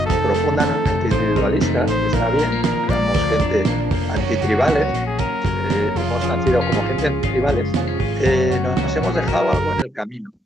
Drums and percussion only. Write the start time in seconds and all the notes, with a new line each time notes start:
0.10 kick, closed hi-hat
0.34 closed hi-hat
0.60 snare, closed hi-hat
0.86 kick, closed hi-hat
1.11 kick, closed hi-hat
1.36 kick, closed hi-hat
1.61 snare, closed hi-hat
1.88 closed hi-hat
2.13 kick, closed hi-hat
2.39 closed hi-hat
2.64 snare, closed hi-hat
2.89 kick, closed hi-hat
3.14 kick, closed hi-hat
3.40 kick, closed hi-hat
3.65 snare, closed hi-hat
3.91 kick, open hi-hat
4.16 kick, crash
4.42 closed hi-hat
4.68 snare, closed hi-hat
4.94 snare, closed hi-hat
5.19 kick, closed hi-hat
5.45 kick, closed hi-hat
5.70 snare, closed hi-hat
5.96 open hi-hat
6.21 closed hi-hat
6.47 kick, closed hi-hat
6.72 snare, closed hi-hat
6.98 closed hi-hat
7.23 kick, closed hi-hat
7.49 kick, closed hi-hat
7.74 snare, closed hi-hat
8.00 kick, open hi-hat
8.26 kick, closed hi-hat
8.52 closed hi-hat
8.77 snare, closed hi-hat
9.02 snare, closed hi-hat
9.28 kick, closed hi-hat
9.53 kick, closed hi-hat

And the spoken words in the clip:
profundamente individualistas, que está bien, éramos gente antitribales, eh, hemos nacido como gente antitribales, eh, nos hemos dejado algo en el camino.